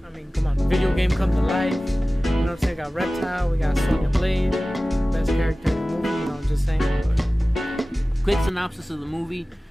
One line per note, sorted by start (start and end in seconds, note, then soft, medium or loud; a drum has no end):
0.34 0.92 F#1 loud
0.34 closed hi-hat medium
0.57 0.69 F#3 medium
0.57 0.70 A3 medium
0.57 0.69 C#4 medium
0.57 closed hi-hat soft
0.72 1.03 E3 medium
0.72 1.03 G#3 medium
0.72 1.03 B3 medium
0.72 0.90 C#4 medium
0.72 0.91 C#4 medium
0.72 0.90 F#4 medium
0.72 0.91 F#4 medium
0.72 0.91 A4 medium
0.72 0.91 C#5 medium
0.72 0.92 C#5 medium
0.72 closed hi-hat medium
0.96 1.46 A1 medium
1.10 2.21 F#3 loud
1.10 2.21 A3 loud
1.10 2.21 C#4 loud
1.10 kick medium
1.10 cross-stick loud
1.10 closed hi-hat medium
1.32 muted clean electric guitar stroke soft
1.32 closed hi-hat soft
1.48 1.66 C#4 medium
1.48 1.67 C#4 medium
1.48 1.66 F#4 medium
1.48 1.67 F#4 medium
1.48 1.67 A4 loud
1.48 1.67 A4 medium
1.48 1.67 C#5 medium
1.48 1.67 C#5 loud
1.48 closed hi-hat medium
1.71 cross-stick medium
1.71 closed hi-hat soft
1.71 high bongo medium
1.87 2.23 E1 loud
1.87 closed hi-hat loud
2.08 closed hi-hat soft
2.24 2.46 G#1 medium
2.24 2.39 G#3 medium
2.24 2.43 B3 medium
2.24 2.42 B3 medium
2.24 2.39 B3 medium
2.24 2.43 E4 medium
2.24 2.42 E4 medium
2.24 2.39 E4 medium
2.24 2.43 G#4 medium
2.24 2.42 G#4 medium
2.24 2.43 B4 medium
2.24 2.43 B4 loud
2.24 closed hi-hat medium
2.47 closed hi-hat soft
2.62 kick loud
2.62 cross-stick loud
2.62 closed hi-hat medium
2.62 high bongo medium
2.85 closed hi-hat medium
3.00 3.19 B3 medium
3.00 3.18 B3 loud
3.00 3.19 E4 medium
3.00 3.18 E4 medium
3.00 3.19 G#4 medium
3.00 3.19 B4 medium
3.00 3.19 B4 loud
3.00 open hi-hat medium
3.00 low bongo medium
3.22 high bongo medium
3.38 3.96 F#1 medium
3.38 closed hi-hat medium
3.61 3.74 F#3 medium
3.61 3.74 A3 medium
3.61 3.74 C#4 medium
3.61 closed hi-hat soft
3.76 4.07 E3 medium
3.76 4.07 G#3 medium
3.76 4.07 B3 medium
3.76 3.95 C#4 medium
3.76 3.94 C#4 medium
3.76 3.95 F#4 medium
3.76 3.94 F#4 medium
3.76 3.95 A4 medium
3.76 3.94 A4 medium
3.76 3.95 C#5 loud
3.76 closed hi-hat medium
4.01 4.50 F#1 medium
4.13 5.24 F#3 loud
4.13 5.24 A3 loud
4.13 5.24 C#4 loud
4.13 kick loud
4.13 cross-stick loud
4.13 closed hi-hat medium
4.36 muted clean electric guitar stroke soft
4.36 closed hi-hat soft
4.52 4.71 C#4 medium
4.52 4.70 C#4 medium
4.52 4.71 F#4 medium
4.52 4.70 F#4 medium
4.52 4.71 A4 medium
4.52 4.70 A4 medium
4.52 4.71 C#5 medium
4.52 4.71 C#5 loud
4.52 closed hi-hat medium
4.75 cross-stick medium
4.75 high bongo medium
4.91 5.27 E1 loud
4.91 closed hi-hat loud
5.12 closed hi-hat soft
5.28 5.50 G#1 medium
5.28 5.46 G#3 medium
5.28 5.46 B3 medium
5.28 5.47 E4 medium
5.28 5.46 E4 medium
5.28 5.47 E4 medium
5.28 5.47 G#4 medium
5.28 5.46 G#4 medium
5.28 5.47 B4 medium
5.28 5.46 B4 loud
5.28 closed hi-hat medium
5.51 closed hi-hat soft
5.66 6.23 G#3 loud
5.66 6.23 B3 medium
5.66 6.23 E4 loud
5.66 kick loud
5.66 cross-stick loud
5.66 closed hi-hat medium
5.66 high bongo medium
5.89 closed hi-hat medium
6.03 6.22 B3 medium
6.03 6.23 E4 medium
6.03 6.22 E4 medium
6.03 6.23 G#4 medium
6.03 6.22 G#4 medium
6.03 6.23 B4 loud
6.03 6.22 B4 loud
6.03 open hi-hat medium
6.03 low bongo medium
6.26 high bongo medium
6.42 7.00 F#1 loud
6.42 closed hi-hat medium
6.66 closed hi-hat soft
6.79 6.98 C#4 medium
6.79 6.99 C#4 loud
6.79 6.98 F#4 medium
6.79 6.99 F#4 medium
6.79 6.98 A4 medium
6.79 6.99 A4 loud
6.79 6.98 C#5 loud
6.79 6.99 C#5 medium
6.79 closed hi-hat medium
7.02 7.54 A1 medium
7.02 closed hi-hat soft
7.17 kick medium
7.17 cross-stick loud
7.17 closed hi-hat medium
7.40 muted clean electric guitar stroke soft
7.40 closed hi-hat soft
7.55 7.73 C#4 medium
7.55 7.74 C#4 medium
7.55 7.74 F#4 medium
7.55 7.75 F#4 medium
7.55 7.74 A4 medium
7.55 7.75 A4 loud
7.55 7.74 C#5 loud
7.55 7.75 C#5 medium
7.55 closed hi-hat medium
7.78 cross-stick medium
7.78 closed hi-hat soft
7.78 high bongo medium
7.94 8.31 E1 loud
7.94 closed hi-hat medium
8.16 closed hi-hat soft
8.31 8.49 G#1 medium
8.31 8.49 B3 medium
8.31 8.49 E4 medium
8.31 8.49 G#4 medium
8.31 8.49 B4 loud
8.31 8.49 B4 medium
8.31 closed hi-hat medium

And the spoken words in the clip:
I mean, come on, video game come to life. You know what I'm saying? We got Reptile, we got Sonya Blade, best character in the movie. You know, what I'm just saying. But Quick synopsis of the movie.